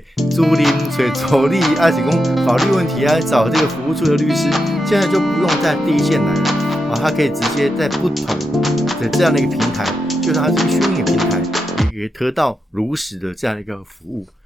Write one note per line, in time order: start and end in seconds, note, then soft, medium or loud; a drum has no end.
0.17 2.09 C3 medium
0.17 2.09 F3 medium
0.17 5.95 F3 medium
0.17 4.02 A3 medium
0.17 2.09 A3 medium
0.17 4.01 C4 medium
0.17 4.83 C4 medium
0.17 2.10 D4 medium
0.17 4.02 C5 medium
0.17 closed hi-hat medium
0.31 closed hi-hat soft
0.43 4.83 F3 medium
0.43 0.85 E4 loud
0.55 closed hi-hat soft
0.66 clap loud
0.66 closed hi-hat medium
0.73 4.05 A5 medium
0.79 2.90 D5 medium
0.79 closed hi-hat medium
0.85 0.93 E4 medium
0.91 1.17 D4 loud
1.15 1.65 C4 loud
1.15 closed hi-hat medium
1.28 closed hi-hat medium
1.63 1.89 D4 loud
1.63 clap loud
1.63 closed hi-hat medium
1.76 closed hi-hat medium
1.88 2.36 C4 loud
2.11 4.02 C3 medium
2.11 4.02 F3 medium
2.11 4.03 A3 medium
2.11 4.03 E4 medium
2.11 closed hi-hat medium
2.25 closed hi-hat soft
2.36 2.47 C4 medium
2.49 closed hi-hat soft
2.60 2.99 A3 medium
2.60 4.05 E5 medium
2.60 clap loud
2.60 closed hi-hat medium
2.73 closed hi-hat medium
2.97 3.10 G3 medium
3.09 3.81 A3 medium
3.09 closed hi-hat medium
3.21 closed hi-hat medium
3.57 clap loud
3.57 closed hi-hat medium
3.70 closed hi-hat soft
4.04 5.96 D3 medium
4.04 5.97 F3 medium
4.04 5.96 G3 medium
4.04 7.89 G3 medium
4.04 7.89 A#3 medium
4.04 5.96 A#3 medium
4.04 7.89 D4 medium
4.04 8.70 D4 medium
4.04 7.89 A#4 medium
4.04 closed hi-hat medium
4.18 closed hi-hat soft
4.23 7.93 A#5 medium
4.28 4.79 E4 loud
4.28 8.70 G4 medium
4.28 5.99 G5 medium
4.42 closed hi-hat soft
4.53 clap loud
4.53 closed hi-hat medium
4.67 closed hi-hat soft
4.78 5.52 D4 loud
5.02 closed hi-hat medium
5.15 closed hi-hat soft
5.50 5.94 C4 medium
5.50 clap loud
5.50 closed hi-hat medium
5.63 closed hi-hat soft
5.92 6.01 E4 medium
5.98 7.89 D3 medium
5.98 7.90 G3 medium
5.98 7.90 A#3 medium
5.98 7.44 D4 medium
5.98 7.91 E4 medium
5.98 7.90 E4 medium
5.98 closed hi-hat medium
6.10 8.70 E5 medium
6.10 closed hi-hat soft
6.36 closed hi-hat soft
6.47 clap loud
6.47 closed hi-hat medium
6.60 closed hi-hat soft
6.71 clap soft
6.96 closed hi-hat medium
7.09 closed hi-hat soft
7.44 clap loud
7.44 closed hi-hat medium
7.57 closed hi-hat soft
7.92 8.24 D2 loud
7.92 11.76 A3 medium
7.92 11.91 C4 medium
7.92 9.84 C4 medium
7.92 9.84 D4 medium
7.92 11.91 F4 medium
7.92 11.76 C5 medium
7.92 clap soft
7.92 closed hi-hat medium
7.92 cabasa medium
7.97 11.91 F3 medium
8.17 open hi-hat loud
8.17 cabasa medium
8.24 11.79 A5 medium
8.29 8.73 D2 medium
8.29 clap soft
8.29 closed hi-hat medium
8.29 cabasa soft
8.38 10.63 D5 medium
8.38 closed hi-hat medium
8.38 cabasa soft
8.53 8.63 D3 medium
8.53 8.63 A3 medium
8.53 8.63 C4 medium
8.53 8.64 F4 medium
8.53 cabasa soft
8.65 8.87 D3 medium
8.65 8.87 A3 medium
8.65 8.87 C4 medium
8.65 8.87 F4 medium
8.65 clap soft
8.65 open hi-hat loud
8.65 cabasa medium
8.78 8.95 D1 medium
8.78 closed hi-hat medium
8.78 cabasa soft
8.89 clap medium
8.89 closed hi-hat medium
8.89 cabasa soft
9.02 9.10 A1 loud
9.02 cabasa soft
9.13 9.23 D3 medium
9.13 9.23 A3 medium
9.13 9.23 C4 medium
9.13 9.24 F4 medium
9.13 cross-stick medium
9.13 open hi-hat loud
9.13 cabasa medium
9.26 9.63 D2 medium
9.26 9.48 D3 medium
9.26 9.48 A3 medium
9.26 9.48 C4 medium
9.26 9.48 F4 medium
9.26 closed hi-hat medium
9.26 cabasa soft
9.37 closed hi-hat medium
9.37 cabasa medium
9.51 cabasa soft
9.62 9.71 A1 loud
9.62 cross-stick medium
9.62 clap medium
9.62 open hi-hat loud
9.62 cabasa medium
9.75 closed hi-hat medium
9.75 cabasa soft
9.86 10.18 F1 loud
9.86 11.78 C4 medium
9.86 11.78 E4 medium
9.86 clap medium
9.86 closed hi-hat medium
9.86 cabasa medium
10.10 open hi-hat loud
10.10 cabasa medium
10.23 10.66 F1 medium
10.23 open hi-hat medium
10.23 cabasa soft
10.33 11.80 E5 medium
10.33 closed hi-hat medium
10.33 cabasa medium
10.47 10.57 E3 medium
10.47 10.57 A3 medium
10.47 10.57 C4 medium
10.47 10.57 F4 medium
10.47 cabasa soft
10.58 10.80 E3 medium
10.58 10.80 A3 medium
10.58 10.80 C4 medium
10.58 10.81 F4 medium
10.58 clap medium
10.58 open hi-hat loud
10.58 cabasa loud
10.71 10.89 F2 medium
10.71 closed hi-hat medium
10.71 cabasa soft
10.83 clap medium
10.83 closed hi-hat medium
10.83 cabasa soft
10.95 11.13 C2 medium
10.95 cabasa soft
11.06 11.17 E3 medium
11.06 11.17 A3 medium
11.06 11.17 C4 medium
11.06 11.17 F4 medium
11.06 cross-stick medium
11.06 open hi-hat loud
11.06 cabasa loud
11.19 11.28 F1 medium
11.19 11.41 E3 medium
11.19 11.41 A3 medium
11.19 11.41 C4 medium
11.19 11.42 F4 medium
11.19 clap medium
11.19 closed hi-hat medium
11.19 cabasa soft
11.31 closed hi-hat medium
11.31 cabasa soft
11.44 cabasa soft
11.55 cross-stick medium
11.55 clap medium
11.55 open hi-hat loud
11.55 cabasa loud
11.68 11.77 F1 loud
11.68 closed hi-hat medium
11.68 cabasa soft
11.79 11.91 G1 loud
11.79 11.91 G3 medium
11.79 11.91 A#3 medium
11.79 11.91 D4 medium
11.79 11.91 A#4 medium
11.79 kick loud
11.79 clap medium
11.79 closed hi-hat medium
11.79 cabasa medium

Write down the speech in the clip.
租赁、找助理，啊，是讲法律问题啊，找这个服务处的律师，现在就不用在第一线来了啊，他可以直接在不同的这样的一个平台，就是他这个虚拟平台，也也得到如实的这样一个服务。